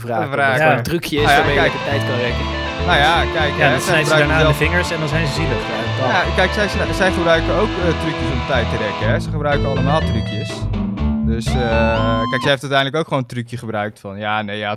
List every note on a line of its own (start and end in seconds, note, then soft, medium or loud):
1.17 1.28 A1 medium
1.17 1.42 A2 medium
1.17 1.43 E3 medium
1.17 1.44 A3 medium
1.17 1.44 C4 medium
1.17 1.44 E4 medium
1.43 1.62 G1 medium
1.43 1.65 A2 medium
1.43 1.66 E3 medium
1.43 1.68 A3 medium
1.43 1.68 C4 medium
1.43 1.68 E4 medium
1.43 1.56 G4 medium
1.58 1.68 A4 medium
1.67 1.91 A2 medium
1.67 1.91 E3 medium
1.67 1.93 A3 medium
1.67 1.93 C4 medium
1.67 1.93 E4 medium
1.67 1.80 C5 medium
1.81 2.28 D5 medium
1.91 2.20 A2 medium
1.91 2.15 A2 medium
1.91 2.15 E3 medium
1.91 2.17 A3 medium
1.91 2.17 C4 medium
1.91 2.16 E4 medium
2.16 2.39 A2 medium
2.16 2.40 E3 medium
2.16 2.41 A3 medium
2.16 2.41 C4 medium
2.16 2.42 E4 medium
2.29 2.67 D2 medium
2.29 2.53 E5 medium
2.40 2.64 A2 medium
2.40 2.64 E3 medium
2.40 2.66 A3 medium
2.40 2.66 C4 medium
2.40 2.66 E4 medium
2.54 2.66 D5 medium
2.65 2.89 A2 medium
2.65 2.90 E3 medium
2.65 2.91 A3 medium
2.65 2.91 C4 medium
2.65 2.91 E4 medium
2.65 2.78 C5 medium
2.79 2.88 E2 medium
2.79 2.91 A4 medium
2.90 3.00 C2 medium
2.90 3.13 A2 medium
2.90 3.14 E3 medium
2.90 3.15 A3 medium
2.90 3.16 C4 medium
2.90 3.14 E4 medium
2.90 4.35 F4 medium
3.15 3.25 D2 medium
3.15 3.38 D3 medium
3.15 3.40 A3 medium
3.15 3.40 D4 medium
3.15 3.40 F4 medium
3.40 3.78 F2 medium
3.40 3.63 D3 medium
3.40 3.65 A3 medium
3.40 3.64 D4 medium
3.40 3.65 F4 medium
3.64 3.85 D3 medium
3.64 3.87 A3 medium
3.64 3.86 D4 medium
3.64 3.87 F4 medium
3.87 4.11 D3 medium
3.87 4.08 D3 medium
3.87 4.12 A3 medium
3.87 4.11 D4 medium
3.87 4.13 F4 medium
4.12 4.36 D3 medium
4.12 4.37 A3 medium
4.12 4.37 D4 medium
4.12 4.38 F4 medium
4.25 4.35 D2 medium
4.37 4.48 C2 medium
4.37 4.60 D3 medium
4.37 4.61 A3 medium
4.37 4.62 D4 medium
4.37 4.62 F4 medium
4.62 4.82 E2 medium
4.62 4.84 D3 medium
4.62 4.85 A3 medium
4.62 4.86 D4 medium
4.62 4.86 F4 medium
4.85 5.09 D3 medium
4.85 5.10 A3 medium
4.85 5.10 D4 medium
4.85 5.11 F4 medium
5.09 5.21 A1 medium
5.09 5.35 A2 medium
5.09 5.36 E3 medium
5.09 5.36 A3 medium
5.09 5.36 C4 medium
5.09 5.37 E4 medium
5.36 5.56 G1 medium
5.36 5.61 A2 medium
5.36 5.62 E3 medium
5.36 5.62 A3 medium
5.36 5.62 C4 medium
5.36 5.63 E4 medium
5.36 5.49 G4 medium
5.49 5.61 A4 medium
5.61 5.84 A2 medium
5.61 5.85 E3 medium
5.61 5.85 A3 medium
5.61 5.85 C4 medium
5.61 5.87 E4 medium
5.61 5.73 C5 medium
5.73 6.21 D5 medium
5.85 6.09 A2 medium
5.85 6.14 A2 medium
5.85 6.11 E3 medium
5.85 6.11 A3 medium
5.85 6.11 C4 medium
5.85 6.12 E4 medium
6.11 6.34 A2 medium
6.11 6.36 E3 medium
6.11 6.36 A3 medium
6.11 6.36 C4 medium
6.11 6.38 E4 medium
6.24 6.61 D2 medium
6.24 6.47 E5 medium
6.35 6.59 A2 medium
6.35 6.60 E3 medium
6.35 6.60 A3 medium
6.35 6.61 C4 medium
6.35 6.62 E4 loud
6.48 6.59 D5 medium
6.60 6.83 A2 medium
6.60 6.84 E3 medium
6.60 6.84 A3 medium
6.60 6.85 C4 medium
6.60 6.86 E4 medium
6.60 6.72 C5 medium
6.73 6.82 E2 medium
6.73 6.84 A4 medium
6.84 6.94 G1 medium
6.84 7.07 A2 medium
6.84 7.09 E3 medium
6.84 7.07 A3 medium
6.84 7.08 C4 medium
6.84 8.27 E4 medium
6.84 7.11 E4 medium
7.09 7.18 E1 medium
7.09 7.32 E3 medium
7.09 7.33 G#3 medium
7.09 7.34 B3 medium
7.09 7.34 E4 medium
7.33 7.71 G#1 medium
7.33 7.57 E3 medium
7.33 7.57 G#3 medium
7.33 7.58 B3 medium
7.33 7.59 E4 medium
7.58 7.82 E3 medium
7.58 7.82 G#3 medium
7.58 7.83 B3 medium
7.58 7.83 E4 medium
7.81 8.00 E2 medium
7.81 8.06 E3 medium
7.81 8.06 G#3 medium
7.81 8.07 B3 medium
7.81 8.08 E4 medium
8.07 8.30 E3 medium
8.07 8.31 G#3 medium
8.07 8.31 B3 medium
8.07 8.32 E4 medium
8.18 8.27 E1 medium
8.29 8.39 D2 medium
8.29 8.54 E3 medium
8.29 8.55 G#3 medium
8.33 8.55 B3 medium
8.33 8.56 E4 medium
8.54 8.73 E2 medium
8.54 8.78 E3 medium
8.54 8.79 G#3 medium
8.54 8.79 B3 medium
8.54 8.80 E4 medium
8.79 9.02 E3 medium
8.79 9.02 G#3 medium
8.79 9.03 B3 medium
8.79 9.03 E4 medium
9.02 9.12 A1 medium
9.02 9.48 A2 medium
9.02 9.48 E3 medium
9.28 9.37 A1 medium
9.52 9.61 G1 medium
9.52 9.74 A2 medium
9.52 9.74 E3 medium
9.52 9.76 A4 medium
9.76 9.95 A1 medium
9.76 9.98 A2 medium
9.76 9.99 E3 medium
9.76 9.88 C5 medium
9.89 10.01 D5 medium
10.00 10.19 E2 medium
10.00 10.45 A2 medium
10.00 10.45 F#3 medium
10.00 10.25 E5 medium
10.26 10.49 E5 medium
10.49 10.71 A2 medium
10.49 10.71 G3 medium
10.61 10.80 G1 medium
10.74 10.96 A2 medium
10.74 10.96 G3 medium
10.98 11.08 D2 loud
10.98 11.41 D3 medium
10.98 11.42 A3 medium
11.23 11.32 D2 medium
11.46 11.56 C2 loud
11.46 11.68 D3 medium
11.46 11.69 A3 medium
11.46 11.71 G5 medium
11.71 11.90 D2 medium
11.71 11.93 D3 medium
11.71 11.93 A3 medium
11.71 11.98 A5 medium
11.95 12.13 A1 loud
11.95 12.39 D3 medium
11.95 12.39 B3 medium
11.95 12.45 C6 medium
12.43 12.49 D3 medium
12.43 12.49 C4 medium
12.43 12.49 A5 medium